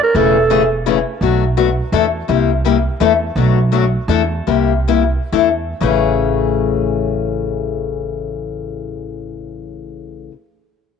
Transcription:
0.03 clarinet A#4
0.15 upright bass E1, steel-string acoustic guitar C#3 E3 A3 C#4 G#4, clarinet A4
0.50 steel-string acoustic guitar C#3 E3 A3 C#4 G#4
0.86 steel-string acoustic guitar C#3 E3 A3 C#4 G#4
1.21 upright bass B1, steel-string acoustic guitar B2 F#3 A3 D4 F#4
1.57 steel-string acoustic guitar B2 F#3 A3 D4 F#4
1.92 upright bass E2, steel-string acoustic guitar E3 A3 D4 E4 A4
2.28 upright bass C2, steel-string acoustic guitar C3 G3 A#3 E4 G4
2.65 steel-string acoustic guitar C3 G3 A#3 E4 G4
3.00 upright bass E2, steel-string acoustic guitar E3 A3 D4 E4 A4
3.36 upright bass B1, steel-string acoustic guitar B2 F#3 A3 D4 F#4
3.72 steel-string acoustic guitar B2 F#3 A3 D4 F#4
4.08 upright bass E2, steel-string acoustic guitar E3 A3 D4 E4 A4
4.47 upright bass C2, steel-string acoustic guitar C3 G3 A#3 E4 G4
4.88 steel-string acoustic guitar C3 G3 A#3 E4 G4
5.32 upright bass E2, steel-string acoustic guitar E3 A3 D4 E4 A4
5.81 upright bass A1, steel-string acoustic guitar A2 C#3 E3 A3 C#4 G#4

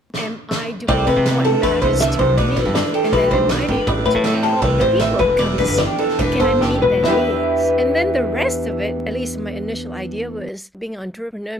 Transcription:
0.14 snare
0.51 snare
0.88 picked electric bass C2, clean electric guitar C3 G4 D5, kick, ride
1.07 picked electric bass C3, clean electric guitar E3 B4, kick, ride
1.16 picked electric bass C3, kick
1.26 clean electric guitar B3 D5, snare, ride
1.44 clean electric guitar D4 A4, ride
1.63 picked electric bass E2, clean electric guitar E3 B4, kick, ride
1.82 picked electric bass C2, clean electric guitar B3 C5, kick, ride
2.01 clean electric guitar D3 E5, snare, ride
2.19 picked electric bass C2, clean electric guitar C3 C5, kick, ride
2.38 picked electric bass B1, clean electric guitar B2 B4 D5, kick, ride
2.56 picked electric bass B1, clean electric guitar E3 B4, kick, ride
2.66 picked electric bass G2, kick
2.75 clean electric guitar D4 D5, snare, ride
2.85 snare
2.94 clean electric guitar G4 A4, ride
3.03 snare
3.13 picked electric bass B1, clean electric guitar E3 B4, kick, ride
3.31 picked electric bass B1, clean electric guitar D4 C5, kick, ride
3.49 clean electric guitar B4 D5, snare, ride
3.59 snare
3.68 picked electric bass G#1, clean electric guitar G4 B4, kick, ride
3.87 picked electric bass A1, clean electric guitar A2 B4 D5, kick, ride
4.05 picked electric bass A2, clean electric guitar E3 B4, kick, ride
4.15 picked electric bass A2, kick
4.24 clean electric guitar A3 D5, snare, ride
4.34 clean electric guitar C4
4.43 clean electric guitar G4 A4, ride
4.62 picked electric bass C2, clean electric guitar E3 B4, kick, ride
4.81 picked electric bass A1, clean electric guitar C4 C5, kick, ride
5.00 clean electric guitar B4 E5, snare, ride
5.19 picked electric bass E1, clean electric guitar E2 B4, kick, ride
5.39 picked electric bass E1, clean electric guitar E3 D5, ride
5.58 picked electric bass E1, clean electric guitar D4 B4, kick, ride
5.68 picked electric bass G1, kick
5.78 clean electric guitar G4 D5, snare, ride
5.98 clean electric guitar E3 A4, ride
6.09 snare
6.19 picked electric bass E1, clean electric guitar D4 B4, kick, ride
6.40 picked electric bass G1, clean electric guitar A4 C5, kick, ride
6.61 picked electric bass F#1, clean electric guitar G4 D5, snare
6.82 picked electric bass E1, clean electric guitar E2 B4, floor tom
7.03 picked electric bass E2, clean electric guitar E2 E3 E4, snare
7.08 clean electric guitar D4 G4
7.12 clean electric guitar B4
7.16 clean electric guitar E5

